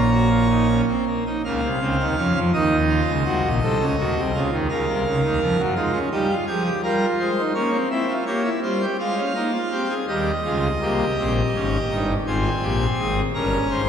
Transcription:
0.00 0.81 A#1 medium
0.00 0.81 A#2 medium
0.00 0.81 C#5 medium
0.00 0.81 A#5 medium
0.12 0.28 F#4 medium
0.31 0.47 F4 medium
0.50 0.67 D#4 medium
0.68 0.85 C#4 medium
0.88 1.04 C4 medium
1.07 1.24 A#3 medium
1.26 1.42 D#4 medium
1.45 1.61 C#2 medium
1.45 1.61 C#3 medium
1.45 1.68 A#3 medium
1.45 2.38 F5 medium
1.63 1.79 C2 medium
1.63 1.79 C3 medium
1.80 1.97 C#2 medium
1.80 1.96 C#3 medium
1.80 2.03 C4 medium
1.99 2.15 D#2 medium
1.99 2.15 D#3 medium
2.17 2.33 F2 medium
2.17 2.33 F3 medium
2.17 2.40 C#4 medium
2.36 2.51 F2 medium
2.36 2.51 F3 medium
2.54 3.00 D#2 medium
2.54 3.00 D#3 medium
2.54 2.76 D#4 loud
2.54 4.40 D#5 medium
2.89 3.12 F4 medium
3.08 3.23 C#2 medium
3.08 3.23 C#3 medium
3.25 3.41 C2 medium
3.25 3.41 C3 medium
3.25 3.48 F#4 medium
3.43 3.59 A#1 medium
3.43 3.59 A#2 medium
3.62 3.78 C2 medium
3.62 3.78 C3 medium
3.62 3.84 A4 medium
3.80 3.96 C#2 medium
3.80 3.95 C#3 medium
3.98 4.14 D#2 medium
3.98 4.14 D#3 medium
3.98 4.21 F#4 medium
4.16 4.32 C2 medium
4.16 4.32 C3 medium
4.34 4.50 C#2 medium
4.34 4.50 C#3 medium
4.34 4.56 F4 medium
4.51 4.67 D#2 medium
4.51 4.67 D#3 medium
4.69 4.85 C#2 medium
4.69 4.85 C#3 medium
4.69 5.61 A#4 loud
4.69 5.61 F5 medium
4.88 5.03 C2 medium
4.88 5.03 C3 medium
5.06 5.21 C#2 medium
5.06 5.21 C#3 medium
5.24 5.39 D#2 medium
5.24 5.39 D#3 medium
5.41 5.57 F2 medium
5.41 5.56 F3 medium
5.58 5.74 F#2 medium
5.58 5.74 F#3 medium
5.76 5.98 G#3 medium
5.76 5.92 D#4 medium
5.76 5.98 F4 medium
5.93 6.09 C#4 medium
6.12 6.34 G3 medium
6.12 6.27 D#4 medium
6.12 6.34 G4 medium
6.29 6.45 F4 medium
6.47 6.70 F3 medium
6.47 6.63 G4 medium
6.47 6.69 G#4 loud
6.65 6.81 G4 medium
6.83 7.06 G3 medium
6.83 7.30 F4 medium
6.83 7.06 A#4 medium
7.19 7.42 G#3 medium
7.19 7.41 C5 medium
7.38 7.53 D#4 medium
7.55 7.77 A#3 medium
7.55 7.70 C#4 medium
7.55 7.77 C#5 medium
7.73 7.88 C4 medium
7.90 8.13 C4 medium
7.90 8.06 E4 medium
7.90 8.13 E5 loud
8.08 8.24 F4 medium
8.26 8.49 A#3 medium
8.26 8.42 G4 medium
8.26 8.49 C#5 loud
8.44 8.60 E4 medium
8.63 8.85 G3 medium
8.63 8.78 F4 medium
8.63 8.85 C5 loud
8.81 8.97 G4 medium
8.99 9.22 G#3 medium
8.99 9.15 F4 medium
8.99 9.93 F5 loud
9.17 9.33 C#4 medium
9.35 9.58 A#3 medium
9.35 9.51 D#4 medium
9.53 9.69 F4 medium
9.71 9.94 C4 medium
9.71 9.87 G4 medium
9.90 10.06 G#4 medium
10.08 10.31 D#2 medium
10.08 10.31 D#3 medium
10.08 10.31 G3 medium
10.08 10.31 G4 medium
10.08 11.96 D#5 medium
10.45 10.68 C#2 medium
10.45 10.68 C#3 medium
10.45 10.68 G#3 medium
10.45 10.68 F4 medium
10.81 11.04 C2 medium
10.81 11.04 C3 medium
10.81 11.04 A#3 medium
10.81 12.06 G4 medium
11.19 11.41 A#1 medium
11.19 11.41 A#2 medium
11.19 11.41 C4 medium
11.55 11.77 G#1 medium
11.55 11.77 G#2 medium
11.55 11.77 C#4 medium
11.91 12.13 G1 medium
11.91 12.13 G2 medium
11.91 12.13 D#4 medium
12.27 12.49 G#1 medium
12.27 12.49 G#2 medium
12.27 13.20 C4 medium
12.27 12.49 F4 medium
12.27 13.20 G#5 medium
12.63 12.85 A#1 medium
12.63 12.85 A#2 medium
12.63 12.85 G4 medium
12.99 13.21 G#1 medium
12.99 13.22 G#2 medium
12.99 13.22 G#4 medium
13.35 13.57 G1 medium
13.35 13.57 G2 medium
13.35 13.81 C#4 medium
13.35 13.57 A#4 medium
13.35 13.88 A#5 medium
13.70 13.88 G#1 medium
13.70 13.88 G#2 medium
13.70 13.88 C5 medium

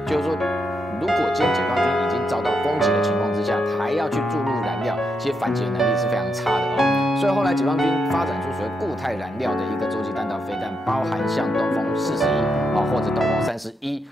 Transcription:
0.07 1.38 F#2 medium
0.40 1.04 F4 soft
0.40 1.04 C#5 medium
1.08 1.40 G#4 medium
1.08 1.39 F5 medium
1.40 2.74 F#2 medium
1.40 1.74 B4 medium
1.40 1.73 F#5 medium
1.77 2.41 G#4 medium
1.77 2.46 F5 medium
2.45 2.77 A4 soft
2.45 2.80 F#5 medium
2.79 4.09 G#2 medium
2.79 3.43 G#4 medium
2.79 3.43 D5 medium
3.47 5.10 G#4 soft
3.47 4.96 C#5 medium
4.12 5.42 A#2 medium
4.47 4.62 A#5 soft
4.63 4.78 F#5 medium
4.81 4.96 E5 soft
4.97 5.43 C#5 medium
5.46 6.73 B2 medium
5.79 6.41 F#4 medium
5.79 6.46 D5 medium
6.46 6.76 A4 medium
6.46 6.76 F#5 medium
6.78 7.41 C#3 medium
6.78 7.73 C#5 medium
6.78 7.80 G#5 medium
7.43 8.08 C#3 medium
7.78 10.13 A4 medium
7.78 10.13 F#5 medium
8.10 10.82 F#2 medium
9.45 10.82 A3 soft
9.45 10.82 C#4 soft
9.45 10.82 F#4 soft
9.81 10.14 C#5 soft
10.15 10.49 F5 soft
10.52 10.84 F#5 soft
10.86 12.17 A2 soft
11.03 11.53 E3 soft
11.19 11.86 A3 soft
11.19 11.54 B4 soft
11.38 11.70 C#4 soft
11.54 12.03 E3 soft
11.54 12.23 C#5 medium
11.71 12.20 C#4 soft
11.88 12.20 A3 soft
12.05 12.21 E3 soft
12.20 13.48 D2 medium
12.20 13.48 F#4 medium
12.20 13.24 D5 medium
12.39 12.88 A2 soft
12.56 13.22 D3 soft
12.72 13.06 F#3 soft
12.90 13.38 A2 soft
13.07 13.48 F#3 soft
13.21 13.48 D3 soft
13.21 13.48 E5 medium
13.39 13.48 A2 soft

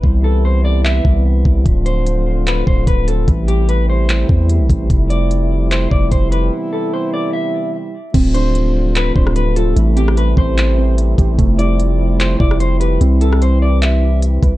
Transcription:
0.00 1.01 C2 loud
0.00 1.62 C3 medium
0.00 1.64 E3 medium
0.00 1.62 G3 medium
0.00 1.64 B3 medium
0.00 1.64 E4 medium
0.00 kick loud
0.24 0.43 A4 medium
0.45 0.64 C5 medium
0.65 0.84 D5 medium
0.84 1.23 E5 medium
0.84 clap loud
1.05 1.44 C2 loud
1.05 kick medium
1.45 1.65 C2 loud
1.45 kick loud
1.66 2.63 D1 loud
1.66 3.26 D3 medium
1.66 3.26 F3 medium
1.66 3.26 A3 medium
1.66 3.26 C4 medium
1.66 3.26 F4 medium
1.66 kick loud
1.66 closed hi-hat medium
1.86 2.43 C5 medium
1.86 closed hi-hat medium
2.06 closed hi-hat medium
2.47 2.66 B4 medium
2.47 clap loud
2.47 closed hi-hat medium
2.67 2.86 D1 loud
2.67 2.86 C5 medium
2.67 kick medium
2.87 3.26 D1 loud
2.87 3.07 B4 medium
2.87 kick medium
2.87 closed hi-hat medium
3.08 3.27 A4 medium
3.08 closed hi-hat medium
3.28 4.25 A1 loud
3.28 7.97 C3 medium
3.28 4.88 E3 medium
3.28 4.88 G3 medium
3.28 6.49 A3 medium
3.28 4.88 E4 medium
3.28 kick loud
3.28 closed hi-hat medium
3.48 3.67 G4 medium
3.48 closed hi-hat medium
3.69 3.88 B4 medium
3.69 closed hi-hat medium
3.90 4.46 C5 medium
4.09 clap loud
4.09 closed hi-hat medium
4.29 4.61 E2 loud
4.29 kick medium
4.49 closed hi-hat medium
4.60 4.69 B1 loud
4.70 4.89 A1 loud
4.70 kick loud
4.70 closed hi-hat medium
4.90 5.87 F1 loud
4.90 6.51 F3 medium
4.90 7.97 G3 medium
4.90 7.97 E4 medium
4.90 kick loud
4.90 closed hi-hat medium
5.10 5.67 D5 medium
5.10 closed hi-hat medium
5.31 closed hi-hat medium
5.71 5.90 C5 medium
5.71 clap loud
5.71 closed hi-hat medium
5.91 6.11 F1 loud
5.91 6.11 D5 medium
5.91 kick medium
6.12 6.51 F1 loud
6.12 6.31 C5 medium
6.12 kick medium
6.12 closed hi-hat medium
6.32 6.51 B4 medium
6.32 closed hi-hat medium
6.52 7.97 E3 medium
6.52 7.97 B3 medium
6.73 6.92 A4 medium
6.94 7.12 C5 medium
7.14 7.33 D5 medium
7.33 7.71 E5 medium
8.14 9.12 D1 loud
8.14 12.97 C3 medium
8.14 9.75 F3 medium
8.14 11.35 A3 medium
8.14 9.36 C4 loud
8.14 9.75 D4 medium
8.14 9.75 F4 medium
8.14 kick loud
8.14 closed hi-hat medium
8.14 crash loud
8.34 9.14 D4 medium
8.34 8.92 C5 medium
8.34 closed hi-hat medium
8.55 closed hi-hat medium
8.95 9.15 B4 medium
8.95 clap loud
8.95 closed hi-hat medium
9.16 9.74 D1 loud
9.16 9.76 D4 medium
9.16 9.35 C5 medium
9.16 kick medium
9.27 cross-stick loud
9.36 9.55 B4 medium
9.36 closed hi-hat medium
9.56 9.77 F4 medium
9.56 9.76 A4 medium
9.56 closed hi-hat medium
9.76 10.35 A1 loud
9.76 11.37 E3 medium
9.76 11.37 G3 medium
9.76 10.98 A3 medium
9.76 14.57 E4 medium
9.76 closed hi-hat medium
9.96 10.77 C4 medium
9.96 10.16 G4 medium
9.96 closed hi-hat medium
10.08 cross-stick loud
10.17 10.37 B4 medium
10.17 closed hi-hat medium
10.37 11.15 A1 loud
10.37 10.95 C5 loud
10.37 kick medium
10.58 clap loud
10.58 closed hi-hat medium
10.78 11.39 C4 medium
10.98 closed hi-hat medium
11.18 11.38 A1 loud
11.18 11.39 G4 medium
11.18 kick loud
11.18 closed hi-hat medium
11.38 12.36 F1 loud
11.38 12.99 F3 medium
11.38 14.57 G3 medium
11.38 12.60 A3 loud
11.38 12.99 A3 medium
11.38 kick loud
11.38 closed hi-hat medium
11.59 12.39 E4 medium
11.59 12.16 D5 medium
11.59 closed hi-hat medium
11.80 closed hi-hat medium
12.20 12.39 C5 medium
12.20 clap loud
12.20 closed hi-hat medium
12.40 12.98 F1 loud
12.40 13.01 E4 medium
12.40 12.59 D5 medium
12.40 kick loud
12.51 cross-stick loud
12.60 12.80 C5 medium
12.60 closed hi-hat medium
12.80 13.01 G4 medium
12.80 13.00 B4 medium
12.80 closed hi-hat medium
13.01 14.39 C2 loud
13.01 14.57 C3 medium
13.01 14.57 E3 medium
13.01 14.22 C4 medium
13.01 14.57 B4 medium
13.01 closed hi-hat medium
13.21 14.01 E4 medium
13.21 13.41 A4 medium
13.21 closed hi-hat medium
13.33 cross-stick loud
13.42 13.61 C5 medium
13.42 closed hi-hat medium
13.62 13.81 D5 medium
13.82 14.20 E5 medium
13.82 clap loud
13.82 closed hi-hat medium
14.02 14.57 E4 medium
14.22 closed hi-hat medium
14.43 14.57 C2 loud
14.43 14.57 B4 medium
14.43 kick loud
14.43 closed hi-hat medium

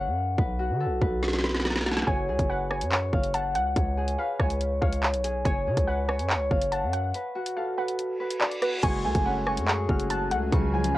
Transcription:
0.00 0.86 G#4 medium
0.00 0.38 B4 medium
0.00 1.45 C#5 medium
0.00 1.57 F#5 medium
0.07 0.37 F#2 loud
0.38 0.72 B1 loud
0.38 1.01 B4 medium
0.38 kick loud
0.59 1.86 F#4 medium
0.70 0.87 D3 loud
0.80 2.35 A4 medium
0.86 1.01 B1 loud
1.01 2.03 B1 loud
1.01 1.43 B4 medium
1.01 kick loud
1.23 snare medium
1.28 snare medium
1.33 snare medium
1.39 snare medium
1.44 2.49 B4 medium
1.44 snare medium
1.49 snare medium
1.54 snare medium
1.60 snare medium
1.65 snare medium
1.70 snare medium
1.76 snare medium
1.81 snare medium
1.86 3.19 F#4 medium
1.86 snare loud
1.91 snare medium
1.97 snare loud
2.02 snare medium
2.07 2.30 F#1 loud
2.07 2.70 C#5 loud
2.07 2.47 G#5 loud
2.07 kick loud
2.07 closed hi-hat medium
2.28 2.38 C#2 loud
2.28 3.97 G#4 medium
2.39 2.83 F#1 loud
2.39 kick medium
2.39 closed hi-hat medium
2.50 4.18 B4 medium
2.50 2.70 F#5 medium
2.71 2.91 C#5 medium
2.71 3.30 G#5 medium
2.71 cross-stick medium
2.81 3.11 F#2 loud
2.81 closed hi-hat medium
2.92 3.76 C#5 medium
2.92 clap loud
3.13 3.57 F#1 loud
3.13 3.40 F5 medium
3.13 kick loud
3.23 closed hi-hat medium
3.34 4.95 F#5 medium
3.34 3.54 A5 medium
3.34 closed hi-hat medium
3.55 3.75 C#2 loud
3.55 3.75 F#5 medium
3.55 closed hi-hat medium
3.76 4.17 C#2 loud
3.76 4.40 C#5 medium
3.76 kick loud
3.76 closed hi-hat medium
3.97 5.23 G#4 medium
4.08 closed hi-hat medium
4.19 5.88 B4 medium
4.19 4.39 F5 medium
4.40 4.80 C#2 loud
4.40 4.82 C#5 medium
4.40 4.79 G#5 medium
4.40 kick loud
4.40 cross-stick medium
4.50 closed hi-hat medium
4.61 closed hi-hat medium
4.82 5.15 C#2 loud
4.82 5.45 C#5 medium
4.82 5.41 F5 medium
4.82 kick loud
4.92 closed hi-hat medium
5.03 clap loud
5.13 5.44 B1 loud
5.13 closed hi-hat medium
5.24 5.67 G#4 medium
5.24 closed hi-hat medium
5.45 5.68 F#1 loud
5.45 6.08 C#5 loud
5.45 5.85 G#5 loud
5.45 kick loud
5.45 closed hi-hat medium
5.66 5.76 C#3 loud
5.66 7.62 G#4 medium
5.77 6.21 C#2 loud
5.77 kick medium
5.77 closed hi-hat medium
5.87 7.14 B4 medium
5.87 6.08 F#5 medium
6.08 6.29 C#5 medium
6.08 6.68 G#5 medium
6.08 cross-stick medium
6.19 6.37 F#2 loud
6.19 closed hi-hat medium
6.30 8.21 C#5 loud
6.30 clap loud
6.35 6.50 C#2 loud
6.51 6.84 F#1 loud
6.51 6.78 F5 medium
6.51 kick loud
6.62 closed hi-hat medium
6.72 8.33 F#5 medium
6.72 6.92 A5 medium
6.72 closed hi-hat medium
6.83 7.13 F#2 loud
6.93 7.13 F#5 medium
6.93 closed hi-hat medium
7.14 7.77 B4 medium
7.14 closed hi-hat medium
7.35 8.62 F#4 medium
7.46 closed hi-hat medium
7.56 9.11 A4 medium
7.56 7.77 F5 medium
7.77 8.19 B4 medium
7.77 8.37 F#5 medium
7.88 closed hi-hat medium
7.99 closed hi-hat medium
7.99 reverse cymbal medium
8.20 10.25 B4 medium
8.31 closed hi-hat medium
8.41 8.61 D5 medium
8.41 clap loud
8.52 closed hi-hat medium
8.62 9.96 F#4 medium
8.62 8.82 B4 medium
8.62 cross-stick medium
8.62 closed hi-hat medium
8.83 9.06 F#1 loud
8.83 10.51 F#3 medium
8.83 9.89 G#3 loud
8.83 10.97 C#4 medium
8.83 10.97 G#4 loud
8.83 9.23 G#5 loud
8.83 9.46 C#6 loud
8.83 kick loud
8.83 closed hi-hat medium
8.83 crash loud
9.05 9.15 C#2 loud
9.05 10.10 A3 medium
9.05 10.55 G#5 medium
9.15 9.59 F#1 loud
9.15 kick loud
9.15 closed hi-hat medium
9.26 10.31 C#4 medium
9.26 9.46 F#5 medium
9.26 10.61 B5 medium
9.47 9.88 F#4 medium
9.47 10.06 G#5 medium
9.47 9.67 C#6 medium
9.47 cross-stick medium
9.57 9.87 F#2 loud
9.57 closed hi-hat medium
9.68 10.52 G#4 loud
9.68 10.52 C#6 loud
9.68 clap loud
9.89 10.33 F#1 loud
9.89 10.52 F#4 medium
9.89 10.16 F6 medium
9.89 kick loud
10.00 closed hi-hat medium
10.10 10.30 A5 medium
10.10 10.97 F#6 medium
10.10 closed hi-hat medium
10.31 10.51 C#2 loud
10.31 10.52 A3 medium
10.31 10.51 F#5 medium
10.31 closed hi-hat medium
10.52 10.93 C#2 loud
10.52 10.97 C#3 loud
10.52 10.97 F3 medium
10.52 10.97 G#3 medium
10.52 10.97 C#6 medium
10.52 kick loud
10.52 closed hi-hat medium
10.74 10.97 F3 medium
10.74 10.97 G#5 medium
10.84 closed hi-hat medium

